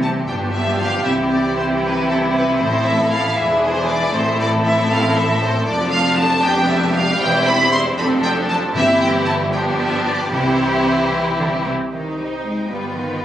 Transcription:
Already playing: C2 C3 E3 C4 G4
0.02 A5
0.28 G1 G2 F3 B3 D4 G5
0.54 E5
0.79 F5
1.04 C2 C3 E3 C4 E4 E5
1.32 D5
1.57 C5
1.82 B4
2.09 A4
2.34 B4
2.59 A1 A2 A4 C5
2.84 E5
3.12 F5
3.38 E1 E2 D4 G#4 E5
3.63 C5
3.89 D5
4.14 A1 A2 E3 C4 E4 A4 C5
4.41 D5
4.66 E5
4.92 F5
5.16 E5
5.42 C5
5.67 F1 F2 F3 A3 D4 D5
5.92 F5
6.18 A5
6.43 G3 B3 G4 G5
6.69 E5
6.95 F5
7.20 E1 E2 C4 E4 C5 G5
7.46 B5
7.72 C6
7.98 F1 F2 F3 D4 A4 B5
8.24 G5
8.50 A5
8.74 G1 G2 E3 C4 E4 G4 E5
9.01 G5
9.26 A5
9.51 F3 B3 D4 G4 G5
9.78 E5
10.05 D5
10.31 C2 C3 E3 C4 E4 G4 C5
11.12 E3
11.39 D3
11.66 C3
11.92 C2 D#3 D#4 C5 G5
12.18 G3
12.44 G#3
12.70 G1 G3 B3 F4 B4
12.97 D#3

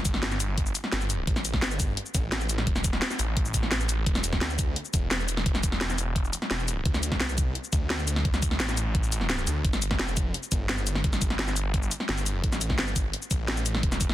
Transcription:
Already playing: G1
0.05 kick, closed hi-hat, shaker
0.14 snare
0.23 snare, closed hi-hat
0.31 snare, shaker
0.40 closed hi-hat, shaker
0.58 kick, closed hi-hat
0.66 shaker
0.75 closed hi-hat, shaker
0.84 snare
0.92 G1, snare, closed hi-hat
1.01 shaker
1.10 closed hi-hat, shaker
1.27 A1, kick, closed hi-hat
1.36 snare, shaker
1.45 closed hi-hat, shaker
1.54 kick, snare
1.62 G1, snare, closed hi-hat
1.71 shaker
1.80 kick, closed hi-hat, shaker
1.97 closed hi-hat
2.06 shaker
2.15 A1, kick, closed hi-hat, shaker
2.32 snare, closed hi-hat
2.41 shaker
2.49 closed hi-hat, shaker
2.58 snare
2.67 E1, kick, closed hi-hat
2.76 snare, shaker
2.84 kick, closed hi-hat, shaker
2.93 snare
3.02 snare, closed hi-hat
3.11 snare, shaker
3.19 A1, closed hi-hat, shaker
3.37 kick, closed hi-hat
3.45 shaker
3.54 A1, kick, closed hi-hat, shaker
3.63 snare
3.72 snare, closed hi-hat
3.80 shaker
3.89 closed hi-hat, shaker
4.06 E1, kick, closed hi-hat
4.15 snare, shaker
4.24 closed hi-hat, shaker
4.33 kick, snare
4.41 D2, snare, closed hi-hat
4.50 shaker
4.59 kick, closed hi-hat, shaker
4.76 closed hi-hat
4.85 shaker
4.94 E1, kick, closed hi-hat, shaker
5.11 snare, closed hi-hat
5.20 shaker
5.29 closed hi-hat, shaker
5.37 snare
5.46 E1, kick, closed hi-hat
5.55 snare, shaker
5.63 kick, closed hi-hat, shaker
5.72 snare
5.81 snare, closed hi-hat
5.90 snare, shaker
5.98 closed hi-hat, shaker
6.16 kick, closed hi-hat
6.25 shaker
6.33 closed hi-hat, shaker
6.42 snare
6.51 E1, snare, closed hi-hat
6.59 shaker
6.68 closed hi-hat, shaker
6.85 D2, kick, closed hi-hat
6.94 snare, shaker
7.03 closed hi-hat, shaker
7.12 kick, snare
7.20 C2, snare, closed hi-hat
7.29 shaker
7.38 kick, closed hi-hat, shaker
7.55 closed hi-hat
7.64 shaker
7.73 D2, kick, closed hi-hat, shaker
7.90 snare, closed hi-hat
7.99 shaker
8.08 closed hi-hat, shaker
8.16 snare
8.25 D2, kick, closed hi-hat
8.34 snare, shaker
8.42 kick, closed hi-hat, shaker
8.51 snare
8.60 A1, snare, closed hi-hat
8.69 snare, shaker
8.77 closed hi-hat, shaker
8.95 kick, closed hi-hat
9.03 shaker
9.12 closed hi-hat, shaker
9.21 snare
9.30 snare, closed hi-hat
9.38 shaker
9.47 D2, closed hi-hat, shaker
9.65 G1, kick, closed hi-hat
9.73 snare, shaker
9.82 closed hi-hat, shaker
9.91 kick, snare
9.99 F1, snare, closed hi-hat
10.08 shaker
10.17 kick, closed hi-hat, shaker
10.34 closed hi-hat
10.43 shaker
10.52 G1, kick, closed hi-hat, shaker
10.69 snare, closed hi-hat
10.78 shaker
10.87 closed hi-hat, shaker
10.95 snare
11.04 G1, kick, closed hi-hat
11.13 snare, shaker
11.22 kick, closed hi-hat, shaker
11.30 snare
11.39 snare, closed hi-hat
11.48 snare, shaker
11.56 closed hi-hat, shaker
11.74 kick, closed hi-hat
11.83 shaker
11.91 closed hi-hat, shaker
12.00 snare
12.09 G1, snare, closed hi-hat
12.18 shaker
12.26 closed hi-hat, shaker
12.44 A1, kick, closed hi-hat
12.52 snare, shaker
12.61 closed hi-hat, shaker
12.70 kick, snare
12.79 G1, snare, closed hi-hat
12.87 shaker
12.96 kick, closed hi-hat, shaker
13.13 closed hi-hat
13.22 shaker
13.31 A1, kick, closed hi-hat, shaker
13.48 snare, closed hi-hat
13.57 shaker
13.66 closed hi-hat, shaker
13.75 snare
13.83 E1, kick, closed hi-hat
13.92 snare, shaker
14.01 kick, closed hi-hat, shaker
14.09 snare

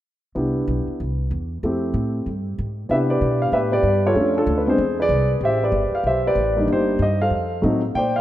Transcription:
0.35 C2 B3 D4 E4 G4
0.67 B1
0.87 muted upright bass stroke
1.00 C2
1.31 E2
1.63 F2 A3 C4 E4 G4
1.94 A2
2.26 G2
2.58 G#2
2.89 C3 B3 D4 E4 G4 B4 E5
3.10 G4 B4 D5
3.21 B2
3.42 F5
3.52 A2 G4 B4 E5
3.72 G4 B4 D5
3.83 G2
4.06 F4 A4 C#5
4.15 F2 A3 C#4 D4 F4
4.37 D4 F4 A4
4.47 D2
4.58 B4
4.67 G#3 B3 C4 D4 G#4 C5
4.78 E2
5.00 G#4 B4 D5
5.09 C2
5.41 A1 G4 C5
5.45 E5
5.63 G4 B4 D5
5.72 G1
5.92 F5, muted upright bass stroke
6.03 B1 G4 C5 E5
6.27 G4 B4 D5
6.35 A1
6.56 G3 A#3 D4 D#4
6.68 G1 D#4
6.72 G4 C5
6.99 G2 D#5
7.21 A4 C5 F5
7.30 F2
7.62 A2 F#3 A3 C4 D#4
7.95 A#2 C5 D5 G5
8.16 F5

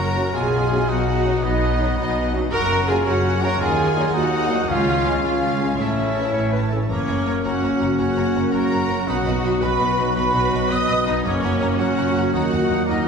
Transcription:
Already playing: F#1 F#2 C#3 C#4 F#4 A#4 C#5 A#5
0.00 A#3
0.16 F#2 C#3 F#3 A#3 C#4
0.33 B1 B2 F4 G#4 D#5 F#5 G#5
0.52 B3 D#5 F#5
0.71 F#2 F#3 B3 D#4
0.89 B1 B2 D#4 F#4 D#5 F#5
1.07 B3 D#5 F#5
1.25 F#2 F#3 B3 D#4
1.43 B1 B2 B3 D#4 D#5
1.61 F#3 D#5 F#5
1.79 F#2 F#3 B3 D#4 F#4
1.97 B1 B2 B3 D#4 D#5
2.16 D#5 F#5
2.33 F#2 F#3 B3 D#4
2.51 F#1 F#2 F#4 A#4 A#5
2.70 A#3 C#5 F#5
2.87 F#2 F#3 A#3 C#4 F4 F#4 G#4 G#5
3.05 F#1 F#2 C#4 F#4 C#5 F#5
3.23 A#3 C#5 F#5
3.41 F#2 C#3 F#3 A#3 C#4 F#4 A#4 A#5
3.59 D#2 D#3 F4 G#4 D#5 F#5 G#5
3.79 D#5 F#5
3.95 A#2 F#3 A#3 D#4 F#4
4.13 D#2 D#4 F#4 D#5 F#5
4.32 A#3 D#5 F#5
4.49 A#2 F#3 A#3 D#4
4.67 C#2 C#3 C#4 F4 F5
4.86 C#4 F5 G#5
5.05 C#3 G#3 C#4 G#4
5.23 C#2 C#4 F4 F5
5.42 C#4 F5 G#5
5.60 C#3 G#3 C#4
5.78 A1 A2 C#4 E4 C#5 E5 A5
5.97 C#4 C#5 A5
6.16 C#3 E3 A3 C#4 A4
6.33 A1 A2 C#5
6.52 C#4 B4 C#5 A5
6.71 C#3 E3 A3 C#4 A4
6.89 F#1 F#2 C#3 F#3 A#3 C#4 C#5 A#5
7.07 F#1 F#2 C#4 C#5 A#5
7.25 F#1 F#2 A#4 C#5 A#5
7.43 F#1 F#2 C#4 F#4 C#5 F#5 A#5
7.62 F#1 F#2 C#4 C#5 A#5
7.79 F#1 F#2 C#3 C#5 A#5
7.98 F#1 F#2 C#4 F#4 C#5 F#5 A#5
8.16 F#1 F#2 C#3 C#5 A#5
8.35 F#1 F#2 A#4 C#5 A#5
8.51 F#1 F#2 F#4 A#4 C#5 A#5
8.71 F#1 F#2 C#4 C#5 A#5
8.88 F#1 F#2 C#3 C#5 A#5
9.07 B1 B2 B3 D#4 F#4 D#5 F#5 B5
9.25 B1 B2 B3 D#5 B5
9.45 B1 B2 D#5 B5
9.61 B1 B2 F#4 B4 D#5 B5
9.79 B1 B2 D#5 B5
9.97 B1 B2 F#3 D#5 B5
10.15 B1 B2 F#4 B4 D#5 B5
10.33 B1 B2 F#3 D#5 B5
10.52 B1 B2 D#5 B5
10.70 B1 B2 B4 D#5 B5 D#6
10.88 B1 B2 D#5 B5
11.06 B1 B2 F#3 B3 D#4 D#5 B5
11.24 F#1 F#2 C#3 F#3 A#3 C#4 C#5 F#5 A#5
11.43 F#1 F#2 A#3 F#5 A#5
11.61 F#1 F#2 F#4 F#5 A#5
11.78 F#1 F#2 C#4 F#4 F#5 A#5
11.96 F#1 F#2 A#3 F#5 A#5
12.15 F#1 F#2 C#3 F#5 A#5
12.32 D#2 A#2 D#3 D#4 F#4 F#5 A#5
12.52 D#2 A#3 F#5 A#5
12.69 D#2 F#4 F#5 A#5
12.87 D#2 A#3 D#4 D#5 F#5 A#5

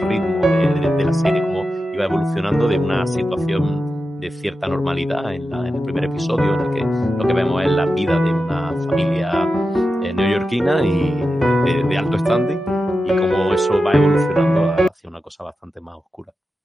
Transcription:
Already playing: E5
0.02 G3
0.22 F#3
0.43 E3 C#5
0.64 D3
0.84 C#3 D5
1.04 E3
1.25 F#3 E5
2.09 E3 F#5
2.52 D3 A#4
2.73 C#3
2.93 B2 B4
3.15 F#3
3.37 E3
3.59 D3
4.67 C#3
5.52 B2
5.74 C#3
5.95 D3
6.17 E3
6.38 D3 B4
6.60 C#3
6.81 B2
7.02 A2
7.23 B2 G4
7.45 C#3
7.65 D3 A4
7.87 F#3
8.07 E3 B4
8.50 D3
8.70 C#3
8.92 E3 C#5
9.33 F#3 E4
9.54 G3
9.75 A#3 F#4
10.18 G3 G4
10.60 F#3 A#4
10.80 E3
11.01 D3
11.21 C#3
11.41 B2 B4
11.63 C#3
11.84 D3
12.05 E3
12.26 F#3 D5
12.67 G3
12.88 F#3
13.09 F#3 C#5
13.30 B4
13.51 A4
13.72 G#4
13.94 D3 A4
14.15 B4
14.36 E3 C#5
14.56 D5
14.78 F#3 C#5

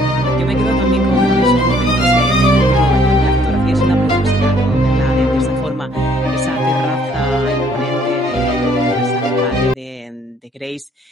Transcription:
Already playing: C2 C3 D#3 D#4 D#5
0.24 G3 C4 D4 D5
0.53 D#3 C4 D#4 C5
0.83 G3 C4
1.13 B1 B2 G3 D4 G4 G5
1.41 F3 B3 B4 B5
1.57 C5 C6
1.71 G3 D4 D5 D6
1.86 D#5 D#6
1.99 F3 B3 F5 F6
2.16 D5 D6
2.30 C2 C3 G3 C4 D#5 D#6
2.45 D5 D6
2.60 D#3 D#4 C5 C6
2.74 G#4 G#5
2.89 G3 C4 G4 G5
3.19 D#3 D#4
3.49 G#1 G#2 F3 C4
3.79 D#3 C4 C5
4.09 G1 G2 D3 B3 F4 F5
4.25 D#4 D#5
4.41 D4 D5
4.57 B3 B4
4.72 C2 C3 D#3 C4 C5
5.94 C2 C3 D#4 G4 C5
6.25 C4 D#4 D5 D#5
6.54 C3 D#4 G4 C5 G#5
6.85 C4 D#4 G5
7.15 C2 C3 C4 G#4 F5
7.45 D4 F4 D#5
7.61 C5
7.75 C3 C4 F4 G#4 D5
8.04 D4 F4
8.21 D#5
8.34 B1 B2 B3 D4 G4 F5
8.51 D#5
8.64 D4 B4 D5
8.79 F5
8.93 B2 B3 G4 G5
9.23 D4 B4 F5
9.38 D5
9.52 C2 C3 C4 G4 D#5
9.68 C5

